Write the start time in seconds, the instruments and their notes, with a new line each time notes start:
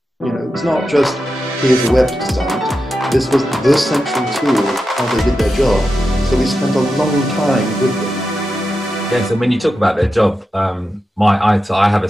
0.20 tine electric piano E3 B3 F#4 G4 D5, supersaw synth G3 E4 F#4 B4 D5, ambient pad E4 D5
0.54 supersaw synth G3 E4 F#4 B4 E5
0.75 supersaw synth G3 E4 F#4 B4 F#5
0.95 supersaw synth C4 E4 G4 B4 D5
1.03 tine electric piano C3 C4 E4 B4, clap, reverse cymbal
1.07 tine electric piano D5
1.26 supersaw synth C4 E4 G4 B4 D5
1.57 supersaw synth C4 E4 G4 B4 E5
1.86 detuned saw bass E1, tine electric piano E3 B3 F#4 G4 D5, supersaw synth G3 E4 F#4 B4 D5, synth arpeggio sound D4, grand piano F#4 F#5, ambient pad D6, kick, clap, closed hi-hat, riser
2.08 synth arpeggio sound E4, closed hi-hat
2.19 detuned saw bass E1, supersaw synth G3 E4 F#4 B4 E5, synth arpeggio sound F#4, grand piano G4 G5
2.29 kick, closed hi-hat
2.40 detuned saw bass E1, supersaw synth G3 E4 F#4 B4 F#5, grand piano F#4 F#5, synth arpeggio sound G4
2.50 synth arpeggio sound D4, clap, closed hi-hat
2.61 detuned saw bass C2, supersaw synth C4 E4 G4 B4 D5, grand piano A4 A5
2.68 tine electric piano C3 C4 E4 B4, synth arpeggio sound E4, ambient pad B4, kick, clap, closed hi-hat
2.72 tine electric piano D5
2.82 synth arpeggio sound G4
2.91 detuned saw bass C2, supersaw synth C4 E4 G4 B4 D5, grand piano G4 G5, closed hi-hat
3.02 synth arpeggio sound B4, clap
3.12 synth arpeggio sound D4, kick, closed hi-hat
3.23 detuned saw bass C2, supersaw synth C4 E4 G4 B4 E5
3.32 synth arpeggio sound E4, clap, closed hi-hat
3.44 synth arpeggio sound G4
3.51 detuned saw bass A1, tine electric piano A3 E4 G4 B4, supersaw synth A3 E4 G4 B4 C#5, kick, clap, closed hi-hat
3.55 tine electric piano C#5
3.64 grand piano C#4 C#5, synth arpeggio sound A4
3.74 synth arpeggio sound C#4, clap, closed hi-hat
3.85 detuned saw bass A1, supersaw synth A3 E4 G4 B4 E5
3.95 synth arpeggio sound E4, kick, clap, closed hi-hat
4.06 detuned saw bass A1, supersaw synth A3 E4 G4 B4 F#5, grand piano F#4 F#5, synth arpeggio sound G4
4.15 clap, closed hi-hat
4.26 detuned saw bass F#1, supersaw synth A3 E4 F#4 C5 E5, synth arpeggio sound A4
4.34 tine electric piano F#3 F#4 A4 C5, synth arpeggio sound E4, grand piano E4 E5, kick, clap, closed hi-hat
4.38 tine electric piano E5
4.47 clap
4.57 detuned saw bass F#1, supersaw synth A3 E4 F#4 C5 E5, synth arpeggio sound F#4, clap, closed hi-hat
4.68 synth arpeggio sound A4, clap
4.77 kick, clap, closed hi-hat
4.88 detuned saw bass F#1, supersaw synth A3 E4 F#4 C5 F#5, synth arpeggio sound C5, clap
4.98 synth arpeggio sound E4, clap, closed hi-hat
5.09 clap
5.16 detuned saw bass E1, tine electric piano E3 B3 F#4, supersaw synth G3 E4 F#4 B4 D5, ambient pad G3 D4 F#5, synth arpeggio sound D4, grand piano E5, kick, snare
5.20 tine electric piano G3 D5
5.36 detuned saw bass E1, tine electric piano E3 B3 F#4, supersaw synth G3 E4 F#4 B4 D5, synth arpeggio sound D4, grand piano E5, kick, crash
5.41 tine electric piano G3 D5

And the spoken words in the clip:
You know, it was not just here's a website. This was the central tool of how they did their job. So we spent a long time with them. Yeah, so when you talk about their job, um, my I, so I have a